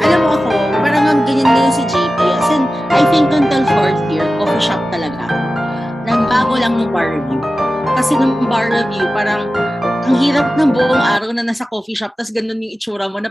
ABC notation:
X:1
M:6/8
L:1/16
Q:3/8=73
K:Bbmix
V:1 name="Grand piano"
[Ece]4 [Gg]2 [=A^d=a]2 [_A_a]4 | [Bfb]4 [dd']2 [ee']2 [dbd']4 | [Fcf]4 [Gg]2 [Afa]4 [Ee]2 | [DBd]6 [gg']2 [ff']4 |
[ee']2 [cc']4 [dd']3 [ee'] [dd']2 | [cc']2 [Bb]4 [aa']2 [gg']4 | [ff']2 [dd']4 [ff']3 [gg'] [ff']2 |]
V:2 name="Grand piano" clef=bass
[C,,,C,,A,C]6 [=B,,,,=B,,,=A,^D]6 | [B,,,,B,,,]6 [F,B,D]6 | [C,,,C,,E,G,C]6 [A,,,A,,E,F,C]6 | [B,,,,B,,,]6 [D,F,B,]6 |
[E,,,E,,]2 [G,B,]2 [G,B,]2 E,,2 [G,B,D]2 [G,B,D]2 | [E,,,E,,]2 [A,CF]2 [A,CF]2 [A,CF]2 [A,CF]2 [A,CF]2 | B,,,2 [F,B,F]2 [F,B,F]2 A,,,2 [F,B,D]2 [F,B,D]2 |]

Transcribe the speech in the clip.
Alam mo ako, parang ang ganyan din si JP. As in, I think until fourth year, coffee shop talaga ako. Nagbago lang nung bar review. Kasi nung bar review, parang ang hirap ng buong araw na nasa coffee shop, tapos ganun yung itsura mo na